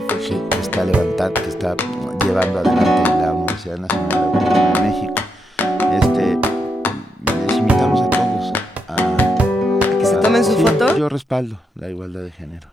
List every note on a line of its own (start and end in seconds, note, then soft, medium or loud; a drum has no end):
0.00 0.92 A3 medium
0.00 0.51 C#4 medium
0.00 0.11 B4 medium
0.09 0.52 A4 medium
0.09 cajon slap soft
0.09 clap medium
0.31 0.92 E3 medium
0.31 0.95 G4 medium
0.51 0.72 G3 medium
0.51 0.63 A4 medium
0.51 cajon slap medium
0.51 clap medium
0.64 0.74 B4 medium
0.72 0.94 F#3 medium
0.72 0.94 A4 medium
0.72 cajon slap soft
0.72 clap medium
0.94 1.79 E3 medium
0.94 1.80 A4 medium
0.94 cajon bass medium
1.36 1.58 G4 medium
1.36 cajon slap medium
1.36 clap medium
1.59 1.77 G4 soft
1.79 2.63 B2 medium
1.79 2.64 B4 medium
1.79 cajon slap soft
1.79 clap medium
2.21 2.62 B3 medium
2.21 cajon slap loud
2.21 clap medium
2.42 2.62 D5 soft
2.42 clap medium
2.64 2.83 B2 medium
2.64 2.70 F#3 medium
2.64 2.70 C#4 medium
2.64 2.70 D4 medium
2.64 2.71 F#4 medium
2.71 2.74 F#3 medium
2.71 2.75 C#4 medium
2.71 2.74 D4 medium
2.71 2.76 F#4 medium
2.76 2.79 F#3 medium
2.76 2.79 C#4 medium
2.76 2.79 D4 medium
2.76 2.80 F#4 medium
2.80 2.83 F#3 medium
2.80 2.84 C#4 medium
2.80 2.84 D4 medium
2.80 2.85 F#4 medium
2.84 3.05 B2 medium
2.84 3.05 F#3 medium
2.84 3.06 C#4 loud
2.84 3.05 D4 medium
2.84 3.05 F#4 medium
3.06 3.48 C#4 soft
3.06 3.49 D4 soft
3.06 3.48 F#4 medium
3.06 clap medium
3.49 muted nylon-string guitar stroke medium
3.49 clap medium
3.90 4.11 F#3 medium
3.90 4.12 C#4 medium
3.90 4.12 D4 medium
3.90 4.11 F#4 medium
3.90 clap medium
4.11 4.33 C#4 soft
4.11 4.33 D4 soft
4.11 4.32 F#4 medium
4.11 clap medium
4.33 4.52 B2 medium
4.33 4.39 F#3 medium
4.33 4.40 C#4 medium
4.33 4.39 D4 medium
4.33 4.40 F#4 loud
4.40 4.44 F#3 medium
4.40 4.45 C#4 medium
4.40 4.44 D4 medium
4.40 4.45 F#4 medium
4.45 4.48 F#3 medium
4.45 4.49 C#4 medium
4.45 4.49 D4 medium
4.45 4.49 F#4 medium
4.49 4.53 F#3 medium
4.49 4.53 C#4 medium
4.49 4.53 D4 medium
4.49 4.54 F#4 medium
4.54 4.74 B2 medium
4.54 4.74 F#3 medium
4.54 4.74 C#4 medium
4.54 4.75 D4 medium
4.54 4.73 F#4 medium
4.74 5.17 C#4 medium
4.74 5.16 D4 soft
4.74 5.16 F#4 medium
4.74 clap medium
5.17 muted nylon-string guitar stroke medium
5.17 clap medium
5.59 5.79 F#3 medium
5.59 5.80 C#4 medium
5.59 5.80 D4 medium
5.59 5.78 F#4 medium
5.59 clap medium
5.79 6.01 C#4 soft
5.79 6.02 D4 soft
5.79 6.00 F#4 medium
5.79 clap medium
6.01 6.22 E3 medium
6.01 6.22 B3 medium
6.01 6.23 E4 medium
6.01 6.21 G4 loud
6.01 cajon bass medium
6.22 6.44 B3 soft
6.22 6.44 E4 soft
6.22 6.42 G4 medium
6.43 6.85 B3 soft
6.43 6.86 E4 medium
6.43 6.85 G4 medium
6.43 cajon slap loud
6.43 clap medium
6.64 cajon slap soft
6.85 muted nylon-string guitar stroke medium
6.85 clap medium
7.27 7.48 E3 medium
7.27 7.49 B3 medium
7.27 7.48 E4 medium
7.27 7.47 G4 medium
7.27 cajon slap loud
7.27 clap medium
7.48 7.70 B3 soft
7.48 7.70 E4 medium
7.48 7.69 G4 medium
7.48 cajon slap soft
7.48 clap medium
7.69 7.90 F#2 medium
7.69 7.90 C#3 medium
7.69 7.91 F#3 medium
7.69 7.91 A#3 medium
7.69 7.91 C#4 medium
7.69 7.89 F#4 medium
7.69 cajon bass loud
7.90 8.13 F#3 medium
7.90 8.12 A#3 medium
7.90 8.12 C#4 medium
7.90 8.11 F#4 medium
8.12 8.54 F#3 soft
8.12 8.54 A#3 medium
8.12 8.53 C#4 medium
8.12 8.54 F#4 medium
8.12 cajon slap loud
8.12 clap medium
8.54 muted nylon-string guitar stroke medium
8.54 clap medium
8.76 cajon slap medium
8.96 9.17 F#3 medium
8.96 9.18 A#3 medium
8.96 9.18 C#4 medium
8.96 9.17 F#4 medium
8.96 clap medium
9.18 9.39 F#3 soft
9.18 9.39 A#3 soft
9.18 9.39 C#4 medium
9.18 9.39 F#4 medium
9.18 cajon bass medium
9.18 clap medium
9.39 11.00 G3 medium
9.39 11.00 G4 loud
9.39 10.45 B4 loud
9.39 cajon bass medium
9.61 11.00 B3 medium
9.81 cajon slap medium
9.81 clap medium
10.04 10.25 D5 medium
10.04 cajon slap soft
10.25 11.00 D3 medium
10.25 10.88 C#5 medium
10.25 clap medium
10.46 10.67 B4 medium
10.67 11.00 A4 medium
10.67 cajon slap medium
10.67 clap medium
10.88 11.00 G4 medium
10.88 cajon slap soft
10.88 clap medium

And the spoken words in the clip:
que, que, está levantando, que está llevando adelante la Universidad Nacional Autónoma de México. Este, les invitamos a todos a a que se tomen su foto. Yo respaldo la igualdad de género.